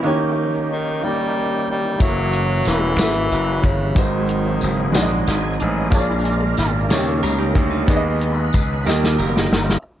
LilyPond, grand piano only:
<<
  \new Staff \with { instrumentName = "Grand piano" } { \time 6/8 \key gis \minor \tempo 4. = 61 <ais dis' g' cis''>4 r8 <ais dis' g' ais'>4 r8 | <a ais e' fis' cis''>4 r8 <ais e' fis' e''>4 r8 | <gis dis' fis' bis'>4 r8 <gis dis' fis' d'' dis''>4 r8 | <ais eis' gis' cis'' d''>4 r8 <ais dis' e' g' cis''>4 r8 |
<b dis' gis' d'' dis''>4 r8 <ais dis' g' dis''>4 r8 | }
  \new Staff \with { instrumentName = "Grand piano" } { \clef bass \time 6/8 \key gis \minor dis4. r4. | r2. | gis,4. r4. | ais,4. cis4. |
dis4. dis4. | }
>>